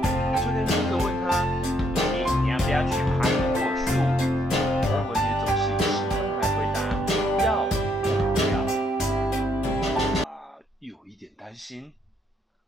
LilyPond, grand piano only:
\new Staff \with { instrumentName = "Grand piano" } { \time 4/4 \key f \lydian \tempo 4 = 94 a''8 g''4. a''4. c'''8~ | c'''4. r2 r8 | a''8 g''4. a''4 r8 g''8~ | g''2~ g''8 r4 a''8 | }